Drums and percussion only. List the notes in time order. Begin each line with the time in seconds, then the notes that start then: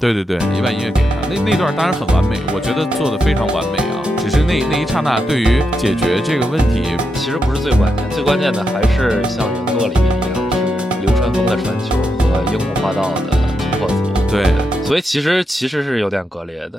0.40 pandeiro, shaker, surdo
0.55 pandeiro, shaker
0.67 pandeiro, tamborim, shaker
0.79 pandeiro, shaker
0.95 pandeiro, tamborim, shaker, surdo
1.11 pandeiro, tamborim, shaker
1.23 pandeiro, tamborim, shaker
1.36 pandeiro, shaker
1.52 pandeiro, tamborim, shaker, surdo
1.67 pandeiro, shaker
1.79 pandeiro, shaker
1.93 pandeiro, tamborim, shaker
2.09 pandeiro, tamborim, shaker, surdo
2.23 pandeiro, shaker
2.35 pandeiro, shaker
2.48 pandeiro, tamborim, shaker
2.64 pandeiro, shaker, surdo
2.80 pandeiro, shaker
2.92 pandeiro, tamborim, shaker
3.05 pandeiro, shaker
3.21 pandeiro, tamborim, shaker, surdo
3.37 pandeiro, tamborim, shaker
3.49 pandeiro, tamborim, shaker
3.62 pandeiro, shaker
3.78 pandeiro, tamborim, shaker, surdo
3.92 pandeiro, shaker
4.04 pandeiro, shaker
4.18 pandeiro, tamborim, shaker
4.34 pandeiro, tamborim, shaker, surdo
4.48 pandeiro, shaker
4.61 pandeiro, shaker
4.73 pandeiro, tamborim, shaker
4.89 pandeiro, shaker, surdo
5.05 pandeiro, shaker
5.17 pandeiro, tamborim
5.29 pandeiro, shaker
5.46 pandeiro, tamborim, shaker, surdo
5.61 pandeiro, tamborim, shaker
5.73 pandeiro, tamborim, shaker
5.86 pandeiro, shaker
6.02 pandeiro, tamborim, shaker, surdo
6.17 pandeiro, shaker
6.29 pandeiro
6.42 pandeiro, tamborim, shaker
6.59 pandeiro, tamborim, shaker, surdo
6.73 pandeiro, shaker
6.85 pandeiro, shaker
6.99 pandeiro, tamborim, shaker
7.15 pandeiro, shaker, surdo
7.30 pandeiro, shaker
7.42 pandeiro, tamborim, surdo
7.55 pandeiro, shaker
7.72 pandeiro, tamborim, shaker, surdo
7.87 pandeiro, tamborim, shaker
7.98 pandeiro, tamborim
8.12 pandeiro, shaker
8.28 pandeiro, tamborim, shaker, surdo
8.42 pandeiro, shaker
8.54 pandeiro, shaker
8.67 pandeiro, tamborim, shaker
8.83 pandeiro, tamborim, shaker, surdo
8.98 pandeiro, shaker
9.11 pandeiro
9.24 pandeiro, tamborim, shaker
9.40 pandeiro, shaker, surdo
9.55 pandeiro, shaker
9.67 pandeiro, tamborim, shaker
9.80 pandeiro, shaker
9.96 pandeiro, tamborim, shaker, surdo
10.11 pandeiro, tamborim, shaker
10.22 pandeiro, tamborim, shaker
10.35 pandeiro, shaker
10.52 pandeiro, tamborim, shaker, surdo
10.67 pandeiro, shaker
10.79 pandeiro, shaker
10.91 pandeiro, tamborim, shaker
11.07 pandeiro, tamborim, shaker, surdo
11.22 pandeiro, shaker
11.34 pandeiro, shaker
11.47 pandeiro, tamborim, shaker
11.64 pandeiro, shaker, surdo
11.79 pandeiro, shaker
11.91 pandeiro, tamborim, shaker, surdo
12.04 pandeiro, shaker
12.20 pandeiro, tamborim, shaker, surdo
12.35 pandeiro, tamborim, shaker
12.47 pandeiro, tamborim, shaker
12.60 pandeiro, shaker
12.76 pandeiro, tamborim, shaker, surdo
12.92 pandeiro, shaker
13.03 pandeiro, shaker
13.16 pandeiro, tamborim, shaker
13.32 pandeiro, tamborim, shaker, surdo
13.48 pandeiro, shaker
13.59 pandeiro
13.73 pandeiro, tamborim, shaker
13.89 pandeiro, shaker, surdo
14.04 pandeiro, shaker
14.16 pandeiro, tamborim, shaker, surdo
14.29 pandeiro, shaker
14.45 pandeiro, tamborim, shaker, surdo
14.59 pandeiro, tamborim, shaker
14.72 pandeiro, tamborim, shaker
14.86 pandeiro, shaker